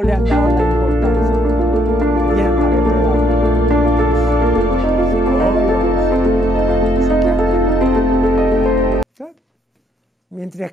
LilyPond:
<<
  \new Staff \with { instrumentName = "Ambient pad" } { \time 4/4 \key bes \major \tempo 4 = 106 << { <f' d''>1~ | <f' d''>1 | ees'1 | g'1 | } \\ { a'1~ | a'1~ | a'1~ | a'1 | } >> }
  \new Staff \with { instrumentName = "Upright piano" } { \time 4/4 \key bes \major a16 bes16 d'16 f'16 a'16 f'16 d'16 bes16 a16 bes16 d'16 f'16 a16 bes16 d'16 f'16 | a'16 f'16 d'16 bes16 a16 bes16 d'16 f'16 a16 bes16 d'16 f'16 a'16 f'16 d'16 bes16 | a16 c'16 ees'16 f'16 a16 c'16 ees'16 f'16 a'16 f'16 ees'16 c'16 a16 c'16 ees'16 f'16 | a16 c'16 ees'16 f'16 a'16 f'16 ees'16 c'16 a16 c'16 a'16 ees''16 a16 c''16 ees'16 c''16 | }
  \new Staff \with { instrumentName = "Analog synth bass" } { \clef bass \time 4/4 \key bes \major bes,,1~ | bes,,1 | f,,1~ | f,,1 | }
>>